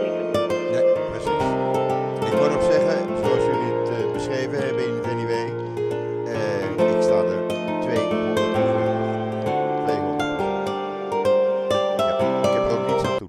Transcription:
nylon-string guitar
Already playing: F3 A3 D#4 D#5
0.34 D5
0.50 C5
0.96 D#3
1.25 D3 A#4
1.40 C3 G3 D#4
1.74 A4
1.90 G4
2.22 A4
2.31 F3 A3 D#4 F4
2.37 C5
2.62 F4
2.77 G3
3.08 A3
3.23 A#2 A#3 D4 G#4 A#4
3.54 A#4
3.99 G#4
4.14 D4
4.58 A#3
5.04 A#2
5.34 A#4
5.77 G#4
5.91 D4
6.35 D3
6.62 D#3
6.78 F3 A3 D#4 A4 C5
7.08 C5
7.50 D#5
7.68 D#4
7.96 D5
8.11 A3
8.37 C5
8.54 A2 A3 C4 G4
8.86 G4
9.32 G4
9.46 D3 D4 F#4
9.88 D5
10.19 F5
10.39 G3 G4 A#4
10.67 D5
11.12 A#4
11.25 C5
11.70 G4 D5
11.99 E5
12.19 C3 G3 E4 G4
12.44 D5
12.89 A#4
13.04 C5

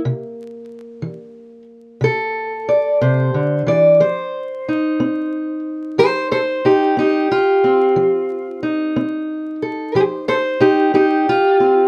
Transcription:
steel-string acoustic guitar
Already playing: A#3
0.05 C3
1.02 E3
2.01 C3 A4
2.69 D5
3.01 C3 C5
3.34 D3
3.66 E3 D5
4.00 F3 C5
4.68 D#4
5.00 C4
5.98 F3 A4 C5
6.31 A4 C5
6.65 D#4 G4
6.97 C4 D#4 G4
7.31 F4
7.64 C4
7.96 F3
8.63 D#4
8.96 C4
9.62 A4
9.95 F3 A4 C5
10.28 A4 C5
10.60 D#4 G4
10.94 C4 D#4 G4
11.29 F4
11.60 C4

